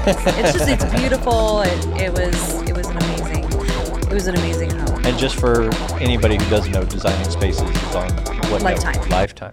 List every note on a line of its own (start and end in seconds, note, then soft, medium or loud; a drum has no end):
0.00 9.26 E3 medium
0.00 9.26 B3 medium
0.00 9.26 E4 medium
0.00 1.30 A4 medium
0.00 cross-stick medium
0.00 snare medium
0.12 0.28 E1 loud
0.12 closed hi-hat loud
0.12 closed hi-hat medium
0.12 shaker medium
0.29 0.45 F1 loud
0.29 snare loud
0.29 closed hi-hat medium
0.38 cross-stick soft
0.38 snare soft
0.46 0.62 E1 loud
0.46 snare loud
0.46 closed hi-hat loud
0.46 closed hi-hat medium
0.46 shaker medium
0.55 kick medium
0.55 cross-stick medium
0.55 snare medium
0.55 closed hi-hat medium
0.59 snare medium
0.59 closed hi-hat medium
0.63 0.96 E1 loud
0.63 kick loud
0.63 closed hi-hat medium
0.72 snare soft
0.80 kick loud
0.80 snare soft
0.80 closed hi-hat loud
0.80 closed hi-hat medium
0.80 shaker medium
0.89 snare soft
0.89 shaker soft
0.97 1.30 E1 loud
0.97 snare loud
0.97 closed hi-hat medium
1.06 kick medium
1.14 snare soft
1.14 closed hi-hat medium
1.14 closed hi-hat loud
1.14 shaker medium
1.23 closed hi-hat soft
1.23 shaker soft
1.31 1.64 E1 loud
1.31 1.40 E4 medium
1.31 4.01 G4 medium
1.31 kick loud
1.31 closed hi-hat medium
1.31 crash medium
1.40 cross-stick medium
1.40 snare soft
1.48 closed hi-hat medium
1.48 shaker medium
1.65 2.15 E2 loud
1.65 1.78 E4 medium
1.65 snare loud
1.65 closed hi-hat medium
1.73 snare soft
1.82 1.87 G4 medium
1.82 closed hi-hat loud
1.82 closed hi-hat medium
1.82 shaker medium
1.99 2.12 B4 loud
1.99 kick loud
1.99 closed hi-hat medium
2.07 snare soft
2.16 2.65 F1 loud
2.16 2.24 E4 medium
2.16 kick loud
2.16 closed hi-hat medium
2.16 shaker medium
2.24 shaker soft
2.33 snare loud
2.33 closed hi-hat medium
2.41 snare soft
2.50 2.63 E4 medium
2.50 cross-stick medium
2.50 snare medium
2.50 closed hi-hat medium
2.50 open hi-hat medium
2.50 shaker medium
2.58 shaker soft
2.67 2.72 G4 medium
2.67 kick loud
2.67 closed hi-hat medium
2.75 cross-stick medium
2.75 snare soft
2.84 2.99 E1 loud
2.84 2.97 B4 loud
2.84 closed hi-hat medium
2.84 shaker medium
3.01 3.16 F1 medium
3.01 3.09 E4 medium
3.01 snare loud
3.01 closed hi-hat medium
3.09 cross-stick soft
3.09 snare soft
3.18 3.50 G1 loud
3.18 closed hi-hat medium
3.18 closed hi-hat loud
3.18 shaker medium
3.26 cross-stick medium
3.34 3.47 E4 medium
3.34 kick loud
3.34 closed hi-hat medium
3.43 snare soft
3.51 4.01 F1 loud
3.51 3.57 G4 medium
3.51 kick loud
3.51 snare soft
3.51 closed hi-hat loud
3.51 closed hi-hat medium
3.51 shaker medium
3.60 snare soft
3.60 shaker soft
3.68 3.81 B4 loud
3.68 snare loud
3.68 closed hi-hat medium
3.77 kick medium
3.77 snare soft
3.85 3.94 E4 medium
3.85 closed hi-hat medium
3.85 open hi-hat medium
3.85 shaker medium
3.94 shaker soft
4.02 4.35 E1 loud
4.02 6.72 B4 medium
4.02 kick loud
4.02 closed hi-hat medium
4.11 cross-stick medium
4.11 snare soft
4.19 4.32 E4 medium
4.19 closed hi-hat medium
4.19 shaker medium
4.36 4.86 E2 loud
4.36 4.41 G4 medium
4.36 snare loud
4.36 closed hi-hat medium
4.45 snare soft
4.53 4.66 B4 loud
4.53 closed hi-hat medium
4.53 shaker medium
4.70 4.79 E4 medium
4.70 kick loud
4.70 closed hi-hat medium
4.79 snare soft
4.87 5.37 F1 loud
4.87 kick loud
4.87 closed hi-hat medium
4.87 shaker medium
4.96 shaker soft
5.04 5.17 E4 medium
5.04 snare loud
5.04 closed hi-hat medium
5.12 snare soft
5.21 5.26 G4 medium
5.21 cross-stick soft
5.21 snare medium
5.21 closed hi-hat medium
5.21 open hi-hat medium
5.21 shaker medium
5.29 shaker soft
5.38 5.51 B4 loud
5.38 kick loud
5.38 closed hi-hat medium
5.46 cross-stick medium
5.46 snare soft
5.55 5.70 E1 loud
5.55 5.63 E4 medium
5.55 closed hi-hat medium
5.55 shaker medium
5.72 5.87 F1 loud
5.72 snare loud
5.72 closed hi-hat medium
5.80 cross-stick soft
5.80 snare soft
5.89 6.72 E2 medium
5.89 6.02 E4 medium
5.89 closed hi-hat medium
5.89 shaker medium
5.97 cross-stick medium
6.06 6.11 G4 medium
6.06 kick loud
6.06 closed hi-hat medium
6.14 snare soft
6.23 kick loud
6.23 snare soft
6.23 closed hi-hat medium
6.23 shaker medium
6.31 snare soft
6.31 shaker soft
6.40 6.48 E4 loud
6.40 snare loud
6.40 closed hi-hat medium
6.48 kick medium
6.56 snare soft
6.56 closed hi-hat medium
6.56 open hi-hat medium
6.56 shaker medium
6.65 closed hi-hat soft
6.65 shaker soft
6.73 7.06 E1 loud
6.73 6.86 E4 medium
6.73 9.26 G4 medium
6.73 kick loud
6.73 closed hi-hat medium
6.82 cross-stick medium
6.82 snare soft
6.90 closed hi-hat medium
6.90 shaker medium
7.07 7.57 E2 loud
7.07 7.20 B4 loud
7.07 snare loud
7.07 closed hi-hat medium
7.16 snare soft
7.24 7.33 E4 medium
7.24 closed hi-hat medium
7.24 shaker medium
7.41 7.46 G4 medium
7.41 kick loud
7.41 closed hi-hat medium
7.50 snare soft
7.58 8.08 F1 loud
7.58 7.71 E4 medium
7.58 kick loud
7.58 closed hi-hat medium
7.58 shaker medium
7.67 shaker soft
7.75 snare loud
7.75 closed hi-hat medium
7.84 snare soft
7.92 8.05 B4 loud
7.92 cross-stick soft
7.92 snare medium
7.92 closed hi-hat medium
7.92 open hi-hat medium
7.92 shaker medium
8.01 shaker soft
8.09 8.18 E4 medium
8.09 kick loud
8.09 closed hi-hat medium
8.18 cross-stick medium
8.18 snare soft
8.26 8.42 E1 loud
8.26 8.31 G4 medium
8.26 closed hi-hat loud
8.26 closed hi-hat medium
8.26 shaker medium
8.43 8.59 F1 medium
8.43 8.56 E4 medium
8.43 snare loud
8.43 closed hi-hat medium
8.51 cross-stick soft
8.51 snare soft
8.60 8.93 G1 loud
8.60 closed hi-hat loud
8.60 closed hi-hat medium
8.60 shaker medium
8.68 cross-stick medium
8.77 8.90 B4 loud
8.77 kick loud
8.77 closed hi-hat medium
8.85 snare soft
8.94 9.26 F1 loud
8.94 9.02 E4 medium
8.94 kick loud
8.94 snare soft
8.94 closed hi-hat medium
8.94 shaker medium
9.02 snare soft
9.02 shaker soft
9.11 9.16 G4 medium
9.11 snare loud
9.11 closed hi-hat medium
9.19 kick medium
9.19 snare soft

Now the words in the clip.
It's, it's just it's beautiful. It, it was it was an amazing it was an amazing home. And just for anybody who doesn't know, Designing Spaces is on what network? Lifetime. Lifetime.